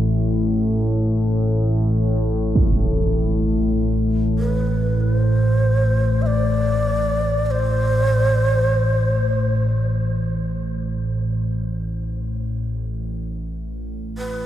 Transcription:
0.00 14.46 A1 medium
0.00 14.46 A2 medium
2.55 impact medium
4.39 5.01 B4 medium
5.01 5.17 B4 medium
5.17 6.24 C5 medium
6.22 6.27 E5 loud
6.26 7.46 D5 loud
7.46 7.52 D5 loud
7.51 9.91 C5 loud
14.18 14.46 B4 loud

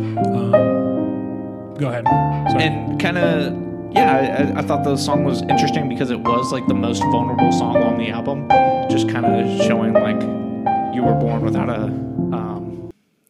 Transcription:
0.00 2.06 A2 medium
0.00 0.53 C5 medium
0.00 0.14 G5 medium
0.17 1.68 G3 medium
0.17 0.57 F5 medium
0.53 2.05 C5 medium
0.53 2.12 D#5 medium
0.58 2.06 C4 medium
0.97 2.07 D#4 medium
2.06 3.19 F5 medium
2.06 2.47 A5 medium
2.11 4.35 D2 medium
2.46 3.96 A2 soft
2.46 3.25 G5 medium
2.86 4.34 D3 soft
3.22 4.35 F3 soft
3.22 4.01 D5 medium
3.96 5.11 A#4 medium
3.96 4.77 G5 medium
4.39 6.63 G2 medium
4.72 5.10 F5 medium
4.76 6.25 D3 soft
5.12 6.63 F3 soft
5.12 5.49 D5 medium
5.50 7.01 A#3 soft
5.50 6.30 G5 medium
6.25 7.05 C6 medium
6.67 8.85 G2 medium
7.01 8.48 D3 soft
7.01 7.37 A#5 medium
7.39 8.85 F3 medium
7.39 7.78 G5 medium
7.75 8.53 D5 medium
7.79 8.86 A#3 soft
8.50 9.58 C5 medium
8.50 9.27 G5 loud
8.89 11.01 A2 medium
9.23 10.65 G3 medium
9.23 9.61 F5 medium
9.59 11.01 A3 medium
9.59 9.97 D5 medium
9.95 11.02 C4 medium
9.95 10.69 D#5 medium
10.66 11.05 G5 medium
11.02 12.91 D2 medium
11.02 12.53 C5 medium
11.02 12.52 F5 medium
11.41 12.91 A2 soft
11.78 12.91 C3 soft
12.18 12.91 F3 soft

